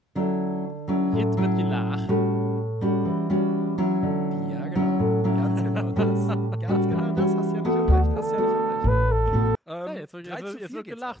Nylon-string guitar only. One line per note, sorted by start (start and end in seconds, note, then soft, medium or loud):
0.15 1.10 D3 medium
0.15 0.64 F#3 medium
0.15 0.64 C#4 soft
0.15 0.64 E4 soft
0.88 1.32 F#3 medium
0.88 1.33 C#4 medium
0.88 1.33 E4 medium
1.12 2.06 A2 medium
1.37 2.05 F#3 medium
1.37 2.06 C#4 medium
1.37 2.06 E4 medium
2.08 3.03 A2 medium
2.08 2.57 G3 soft
2.08 2.57 C#4 medium
2.08 2.57 F#4 medium
2.81 3.26 G3 medium
2.81 3.26 C#4 medium
2.81 3.26 F#4 medium
3.05 4.00 E3 medium
3.30 3.74 G3 medium
3.30 3.74 C#4 medium
3.30 3.75 F#4 medium
3.78 4.71 F#3 medium
3.78 4.71 C#4 medium
3.78 4.71 E4 medium
4.02 4.97 D3 medium
4.75 5.20 F#3 medium
4.75 5.20 C#4 medium
4.75 5.20 E4 medium
4.99 5.93 A2 medium
5.24 5.92 F#3 medium
5.24 5.92 C#4 medium
5.24 5.93 E4 medium
5.96 6.90 A2 medium
5.96 6.44 G3 medium
5.96 6.44 C#4 soft
5.96 6.44 F#4 medium
6.68 7.12 G3 medium
6.68 7.12 C#4 medium
6.68 7.13 F#4 medium
6.91 7.86 E3 medium
7.17 7.61 G3 medium
7.17 7.61 C#4 medium
7.17 7.61 F#4 medium
7.65 8.35 A3 medium
7.65 8.35 B3 medium
7.65 8.35 F#4 medium
7.89 8.83 D3 soft
8.38 9.02 A3 medium
8.38 9.02 B3 medium
8.38 9.03 F#4 medium
8.85 9.55 A2 soft
9.33 9.55 A3 soft
9.33 9.55 B3 medium
9.33 9.55 F#4 medium